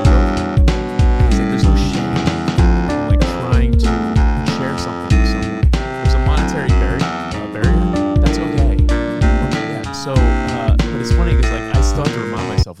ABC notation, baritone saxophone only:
X:1
M:4/4
L:1/16
Q:"Swing 16ths" 1/4=95
K:Dm
V:1 name="Baritone saxophone" clef=bass
E,,3 =B,, B,,4 A,,2 G,,2 E,,4 | D,,3 F,, F,,2 z2 E,,2 D,,2 F,,4 | A,,3 C, C,4 D,,2 ^F,,2 E,,2 ^G,,2 | G,,3 A,, A,,2 z2 B,,2 C,2 A,,2 ^C,2 |
C,3 B,, B,,4 A,,2 G,,2 B,,2 ^F,,2 |]